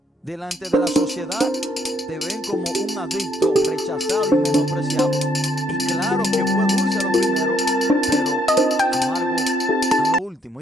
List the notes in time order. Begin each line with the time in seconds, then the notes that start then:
0.51 C4 A5, closed hi-hat, tambourine
0.65 tambourine
0.73 D4 D#4 A#4 C5
0.87 closed hi-hat, tambourine
0.95 D4 D#4 F4 A#4 C5, closed hi-hat, tambourine
1.09 tambourine
1.32 A#4, closed hi-hat, tambourine
1.40 D4 D#4 A#4 C5, closed hi-hat, tambourine
1.54 tambourine
1.63 closed hi-hat
1.76 tambourine
1.85 closed hi-hat, tambourine
1.99 tambourine
2.21 tambourine
2.30 closed hi-hat, tambourine
2.44 tambourine
2.52 D#4 F4 G4 A4
2.66 closed hi-hat, tambourine
2.75 D#4 F4 G4 A4, closed hi-hat, tambourine
2.88 tambourine
3.11 A4, closed hi-hat, tambourine
3.20 closed hi-hat, tambourine
3.33 tambourine
3.42 D#4 F4 G4 A4, closed hi-hat
3.55 D#4 F4 G4 A4, tambourine
3.65 closed hi-hat, tambourine
3.78 tambourine
4.01 tambourine
4.09 D3, closed hi-hat, tambourine
4.23 tambourine
4.32 D4 F4 C5
4.45 closed hi-hat, tambourine
4.54 D4 F4 C5, closed hi-hat, tambourine
4.68 tambourine
4.90 closed hi-hat, tambourine
4.99 D4 F4 C5, closed hi-hat, tambourine
5.13 tambourine
5.21 closed hi-hat
5.35 tambourine
5.44 closed hi-hat, tambourine
5.57 tambourine
5.66 G3
5.80 tambourine
5.88 closed hi-hat, tambourine
6.02 tambourine
6.11 F4 G4 A#4
6.25 closed hi-hat, tambourine
6.33 F4 G4 A#4, closed hi-hat, tambourine
6.47 tambourine
6.57 A#4
6.69 closed hi-hat, tambourine
6.78 closed hi-hat, tambourine
6.92 tambourine
7.00 closed hi-hat
7.14 F4 G4 A#4, tambourine
7.23 closed hi-hat, tambourine
7.36 tambourine
7.59 closed hi-hat, tambourine
7.67 closed hi-hat, tambourine
7.81 tambourine
7.90 D4 D#4 A#4 C5
8.03 closed hi-hat, tambourine
8.12 D4 D#4 A#4 C5, closed hi-hat, tambourine
8.26 tambourine
8.48 D#5, closed hi-hat, tambourine
8.57 D4 D#4 A#4 C5, closed hi-hat, tambourine
8.71 tambourine
8.79 G5, closed hi-hat
8.93 tambourine
9.02 closed hi-hat, tambourine
9.15 tambourine
9.38 tambourine
9.46 closed hi-hat, tambourine
9.60 tambourine
9.69 D#4 F4 G4 A4
9.82 A4, closed hi-hat, tambourine
9.91 D#4 F4 G4 A4 A5, closed hi-hat, tambourine
10.05 tambourine
10.14 A5